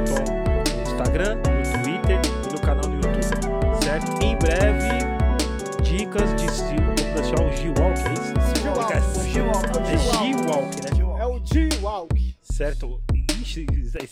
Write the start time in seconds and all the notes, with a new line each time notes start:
Already playing: D1 A3 F#4 A4 D5 E5 A5
0.07 closed hi-hat, open hi-hat
0.16 D3 A3 E4 F#4, cross-stick, closed hi-hat
0.26 F#3 F#4 E5, closed hi-hat
0.45 D1 D3 A3 E4 A4, kick
0.56 A3 A4
0.65 D5, snare, closed hi-hat
0.76 F#1
0.84 D3 A3 B3 E4 F#4 B4, closed hi-hat
1.05 D1 C#4 C#5, kick, closed hi-hat
1.25 C#1, closed hi-hat
1.44 B1 D3 B3 C#4 F#4 B4 C#5 F#5 C#6, kick, closed hi-hat
1.64 open hi-hat
1.73 B2 D3 B3 C#4 F#4, cross-stick
1.84 A3 A4, closed hi-hat
2.04 B1 E5, kick
2.13 B3 B4
2.24 A3 A4, snare, closed hi-hat
2.43 G3 G4, closed hi-hat
2.50 closed hi-hat
2.57 closed hi-hat
2.63 B1, kick
2.83 F#3 F#4, closed hi-hat
3.01 E1 E3 G3 A3 B3 G4 A4 D5 E5 B5, closed hi-hat
3.22 closed hi-hat, open hi-hat
3.29 E3 G3 B3, cross-stick, closed hi-hat
3.33 G4, closed hi-hat
3.42 G3 G4 F#5, closed hi-hat
3.47 E5
3.61 E1 E3 G3 B3 A4, kick
3.72 A3 A4
3.81 D1 G5, snare, closed hi-hat
4.01 E3 G3 B3 G4 B4, closed hi-hat
4.06 closed hi-hat
4.11 closed hi-hat
4.16 closed hi-hat
4.21 E1 C#4 C#5, kick, closed hi-hat
4.41 E1, kick, closed hi-hat
4.46 closed hi-hat
4.51 closed hi-hat
4.56 D3, closed hi-hat
4.60 B1 B3 C#4 F#4 B4 C#5 F#5 C#6, kick, closed hi-hat
4.80 open hi-hat
4.89 D3 B3 C#4 F#4, cross-stick
5.00 A3 A4, closed hi-hat
5.20 B1 E5, kick
5.29 B3 B4
5.39 A3 A4, snare, closed hi-hat
5.59 G3 G4, closed hi-hat
5.66 closed hi-hat
5.72 closed hi-hat
5.79 B1, kick
5.99 F#3 F#4, closed hi-hat
6.17 D1 D3 A3 E4 F#4 A4 D5 E5 A5, closed hi-hat
6.38 closed hi-hat, open hi-hat
6.48 D3 A3 E4 F#4, cross-stick, closed hi-hat
6.58 F#3 F#4 E5, closed hi-hat
6.77 D1 D3 A3 E4 A4, kick
6.87 A3 A4
6.97 D5, snare, closed hi-hat
7.07 F#1
7.16 D3 A3 B3 E4 F#4 B4, closed hi-hat
7.37 D1 C#4 C#5, kick, closed hi-hat
7.57 C#1, closed hi-hat
7.76 B1 D3 B3 C#4 F#4 B4 C#5 F#5 C#6, kick, closed hi-hat
7.96 open hi-hat
8.05 B2 D3 B3 C#4 F#4, cross-stick
8.16 A3 A4, closed hi-hat
8.35 B1 E5, kick
8.45 B3 B4
8.55 A3 A4, snare, closed hi-hat
8.75 G3 G4, closed hi-hat
8.82 closed hi-hat
8.88 closed hi-hat
8.95 B1, kick
9.14 F#3 F#4, closed hi-hat
9.33 E1 E3 G3 A3 B3 G4 A4 D5 E5 B5, closed hi-hat
9.54 closed hi-hat, open hi-hat
9.61 E3 G3 B3, cross-stick, closed hi-hat
9.65 G4, closed hi-hat
9.74 G3 G4 E5, closed hi-hat
9.93 E1 E3 G3 B3 A4, kick
10.04 A3 A4
10.13 G5, snare, closed hi-hat
10.33 E3 G3 B3 G4 B4, closed hi-hat
10.38 closed hi-hat
10.43 closed hi-hat
10.48 closed hi-hat
10.53 C#4 C#5, closed hi-hat
10.72 closed hi-hat
10.77 closed hi-hat
10.82 closed hi-hat
10.87 closed hi-hat
10.92 B1, kick
11.51 B1, kick
11.71 snare
12.11 B1, kick
12.50 D1
13.09 D1, kick
13.29 snare
13.39 F#1
13.68 D1, kick
13.88 C#1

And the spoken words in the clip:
Tom no Isso. Instagram, no Twitter e no canal no YouTube, certo? Em breve, dicas de como deixar o G-Walk, é isso? G-Walk. É É o G-Walk. É o É mesmo. G-Walk. G-Walk, né? G-Walk. É o G-Walk. Certo? Ixi,